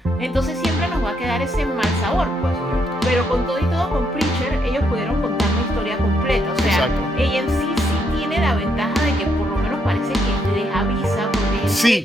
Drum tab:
SD |--o---o-|--o---o-|--o---o-|--o---o-|

SD |--o---o-|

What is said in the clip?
Entonces siempre nos va a quedar ese mal sabor, pues. Pero con todo y todo, con Preacher, ellos pudieron contar la historia completa. O sea, ella en sí sí tiene la ventaja de que por lo menos parece que les avisa, porque ella sí.